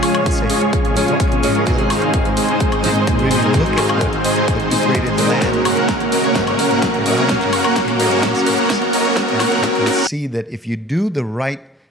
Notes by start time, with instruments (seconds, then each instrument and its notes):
Already playing: steel-string acoustic guitar C#3 G#3 C#4 F4 G#4, analog synth pad F3 G#3 C#4 G#4 C#5, riser
0.03 supersaw synth G#3 C#4 F4 G#4 F5, open hi-hat, high woodblock
0.15 closed hi-hat, high woodblock
0.26 supersaw synth G#3 C#4 F4 G#4 F5, kick, closed hi-hat
0.38 closed hi-hat
0.49 supersaw synth G#3 C#4 F4 G#4 D#5, open hi-hat
0.61 supersaw synth G#3 C#4 F4 G#4 C#5, closed hi-hat
0.73 supersaw synth G#3 C#4 F4 G#4 C#5, kick, closed hi-hat
0.85 closed hi-hat
0.96 steel-string acoustic guitar C#3 G#3 C#4 F4 G#4, supersaw synth G#3 C#4 F4 G#4 C#5, open hi-hat
1.08 closed hi-hat
1.20 supersaw synth G#3 C#4 F4 G#4, kick, closed hi-hat
1.32 closed hi-hat
1.43 steel-string acoustic guitar G#2 G#3 C#4 F4 G#4, supersaw synth G#3 C#4 F4 G#4 D#5, open hi-hat
1.55 supersaw synth G#3 C#4 F4 G#4 A#4, closed hi-hat
1.65 steel-string acoustic guitar G#2 G#3 C4 D#4 G#4, analog synth pad D#3 C4 G#4 C5, supersaw synth G#3 C4 D#4 G#4, kick, closed hi-hat
1.78 closed hi-hat
1.90 supersaw synth G#3 C4 D#4 G#4 F5, open hi-hat, high woodblock
2.02 closed hi-hat
2.14 supersaw synth G#3 C4 D#4 G#4 F5, kick, closed hi-hat
2.25 closed hi-hat
2.37 supersaw synth G#3 C4 D#4 G#4 D#5, open hi-hat
2.49 supersaw synth G#3 C4 D#4 G#4 C5, closed hi-hat
2.60 supersaw synth G#3 C4 D#4 G#4 C5, kick, closed hi-hat
2.72 closed hi-hat, high woodblock
2.83 steel-string acoustic guitar G#2 G#3 C4 D#4 G#4, supersaw synth G#3 C4 D#4 G#4 C5, open hi-hat
2.96 closed hi-hat
3.07 supersaw synth G#3 C4 D#4 G#4 C5, kick, closed hi-hat
3.19 closed hi-hat
3.31 supersaw synth G#3 C4 D#4 G#4 D#5, open hi-hat
3.42 supersaw synth G#3 C4 D#4 G#4 A#4, closed hi-hat
3.53 steel-string acoustic guitar G#2 G#3 C4 D#4 F#4, kick, closed hi-hat
3.66 closed hi-hat
3.78 supersaw synth G#3 C4 D#4 G#4 F5, open hi-hat, high woodblock
3.89 closed hi-hat, high woodblock
4.01 supersaw synth G#3 D#4 G#4, kick, closed hi-hat
4.13 closed hi-hat
4.24 supersaw synth G#3 C4 D#4 G#4 D#5, open hi-hat
4.36 supersaw synth G#3 C4 D#4 G#4 C5, closed hi-hat
4.48 supersaw synth C4 D#4 G#4 C5, kick, closed hi-hat
4.60 closed hi-hat
4.71 supersaw synth G#3 C4 D#4 G#4 C5, open hi-hat
4.83 closed hi-hat
4.95 supersaw synth G#3 C4 D#4 G#4 C5, kick, closed hi-hat
5.07 closed hi-hat
5.17 steel-string acoustic guitar G#3 C4 D#4 A#4, supersaw synth G#3 C4 D#4 G#4 D#5, open hi-hat
5.30 supersaw synth G#3 C4 D#4 G#4 A#4
5.40 analog synth pad C#3 F#3 A#3 F#4 A#4, steel-string acoustic guitar A#3 C#4 F#4 A#4, supersaw synth A#3 C#4 F#4 A#4 C#5, kick, snare, closed hi-hat
5.53 closed hi-hat
5.65 supersaw synth A#3 C#4 F#4 A#4 F#5, open hi-hat, high woodblock
5.77 closed hi-hat
5.88 supersaw synth A#3 C#4 F#4 A#4, kick, snare, closed hi-hat
6.00 closed hi-hat
6.12 supersaw synth A#3 C#4 F#4 A#4 D#5, open hi-hat
6.24 supersaw synth A#3 C#4 F#4 A#4 C#5, closed hi-hat
6.34 steel-string acoustic guitar A#3 C#4 F#4 A#4, supersaw synth A#3 C#4 F#4 C#5, kick, snare, closed hi-hat
6.47 closed hi-hat, high woodblock
6.59 supersaw synth A#3 C#4 F#4 A#4 F#5, open hi-hat
6.71 closed hi-hat
6.82 supersaw synth A#3 C#4 F#4 A#4 F#5, kick, snare, closed hi-hat
6.94 closed hi-hat
7.06 supersaw synth A#3 C#4 F#4 A#4 D#5, open hi-hat
7.17 supersaw synth A#3 C#4 F#4 A#4 C#5, closed hi-hat
7.28 steel-string acoustic guitar A#3 C#4 F#4 A#4, supersaw synth A#3 C#4 F#4 A#4 C#5, kick, snare, closed hi-hat
7.41 closed hi-hat
7.53 supersaw synth A#3 C#4 F#4 A#4 F#5, open hi-hat, high woodblock
7.64 closed hi-hat, high woodblock
7.76 supersaw synth A#3 C#4 F#4 A#4 F#5, kick, snare, closed hi-hat
7.88 closed hi-hat
7.99 supersaw synth A#3 C#4 F#4 A#4 D#5, open hi-hat
8.11 supersaw synth A#3 C#4 F#4 A#4 C#5, closed hi-hat
8.22 steel-string acoustic guitar A#3 C#4 F#4 A#4, supersaw synth A#3 C#4 A#4 C#5, kick, snare, closed hi-hat
8.35 closed hi-hat
8.46 supersaw synth A#3 C#4 F#4 A#4 F#5, open hi-hat
8.58 closed hi-hat
8.70 kick, snare, closed hi-hat
8.82 closed hi-hat
8.93 supersaw synth A#3 C#4 F#4 A#4 D#5, open hi-hat
9.05 supersaw synth A#3 C#4 F#4 A#4 C#5, closed hi-hat
9.15 analog synth pad D#3, steel-string acoustic guitar A#3 C#4 F#4 A#4, supersaw synth A#3 C#4 F#4 A#4, kick, snare, closed hi-hat
9.28 closed hi-hat
9.40 supersaw synth A#3 C#4 F#4 A#4 F#5, snare, open hi-hat, high woodblock
9.52 closed hi-hat
9.62 steel-string acoustic guitar A#3 C#4 F#4 A#4, kick, snare, closed hi-hat
9.75 closed hi-hat
9.87 supersaw synth A#3 C#4 F#4 A#4 F#5, snare, open hi-hat
9.99 closed hi-hat